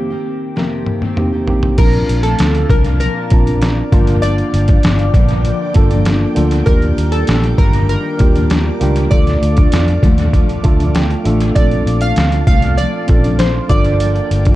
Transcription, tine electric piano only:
Already playing: A#3 C4 D#4 G4
1.16 A#3 C4 D#4 G4
1.47 A#3 C4 D#4 G4
1.77 C4 D4 F4 A5
3.30 C4 D4 F4 A5
3.92 A#3 D4 F4 A5
5.74 A#3 D4 F4 A4
6.35 A#3 D4 F4 A4
6.66 A#3 D4 F4 G4
8.19 A#3 D4 F4 G4
8.80 A#3 D4 F4 G4
9.10 A3 D4 F4 A4
10.63 A3 D4 F4 A4 A5
10.95 G5
11.24 A3 D4 F4 A4 F5
11.55 C4 D4 F4 A4
13.07 C4 C#4 F4 A4
13.15 D4
13.68 A#3 D4 F4 A4

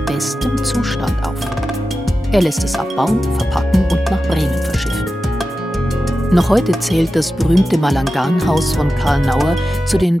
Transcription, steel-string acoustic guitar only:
0.07 G#2
0.24 B2
0.41 C#3
0.57 F3
0.74 G#3
0.91 F3
1.07 C#3
1.41 B2
1.57 G#2
1.74 G#2
1.91 B2
2.08 F3
2.24 F#3
2.40 A#3
2.57 F#3
2.74 F#3
3.07 C#3
3.24 A#2
3.40 A#2
3.57 C#3
3.74 F3
3.91 F#3
4.07 A#3
4.24 F#3
4.40 F3
4.73 A#2
4.90 G#2
5.07 G#2
5.23 A#2
5.40 C#3
5.57 F3
5.74 G#3
5.90 F3
6.07 C#3
6.41 C#3
6.57 G#2
6.74 C#3
6.90 G#3
7.07 G#3
7.24 F3
7.40 A#2
7.57 B2
7.74 D#3
7.90 F#3
8.06 A#3
8.24 F#3
8.40 D#3
8.73 B2
8.90 A#2
9.06 A#2
9.23 B2
9.40 D#3
9.57 F#3
9.74 A#3
9.91 F#3

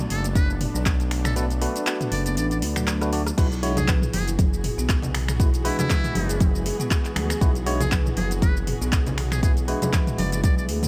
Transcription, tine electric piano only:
1.36 A3 D4 F#4 B4
1.61 A3 D4 F#4 B4
3.01 A3 D4 F#4 B4
3.13 A3 D4 F#4 D5
3.38 G#3 E4 F#4 B4
3.63 G#3 E4 F#4 C#5
5.40 G#3 E4 F#4 B4
5.65 G#3 E4 F#4 B4
7.41 G#3 E4 F#4 B4
7.66 G#3 E4 F#4 C#5
9.43 G#3 E4 F#4 B4
9.68 G#3 E4 F#4 B4

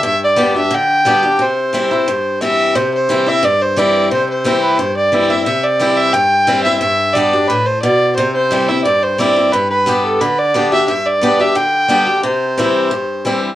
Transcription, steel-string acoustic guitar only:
0.03 G2
0.37 G3 B3 D4 G4
0.55 D4 G4
0.71 D3
1.05 G3 B3 D4 G4
1.23 D4 G4
1.39 C3
1.73 E3 G3 C4 E4
1.91 C4 E4
2.08 G2
2.41 E3 G3 C4 E4
2.75 C3
3.09 E3 G3 C4 E4
3.26 C4 E4
3.43 G2
3.76 E3 G3 C4 E4
4.11 C3
4.44 E3 G3 C4 E4
4.79 G2
5.12 E3 G3 C4 E4
5.30 C4 E4
5.46 C3
5.79 E3 G3 C4 E4
6.14 G2
6.47 E3 G3 C4 E4
6.65 C4 E4
6.81 G2
7.15 G3 B3 D4 G4
7.34 D4 G4
7.50 A2
7.84 B2
8.18 C3
8.51 E3 G3 C4 E4
8.69 C4 E4
8.86 G2
9.18 E3 G3 C4 E4
9.36 C4 E4
9.53 G2
9.86 G3 B3 D4 G4
10.21 D3
10.54 G3 B3 D4 G4
10.72 D4 G4
10.88 G2
11.21 G3 B3 D4 G4
11.39 D4 G4
11.55 D3
11.88 G3 B3 D4 G4
12.06 D4 G4
12.23 C3
12.57 E3 G3 C4 E4
12.91 G2
13.25 E3 G3 C4 E4

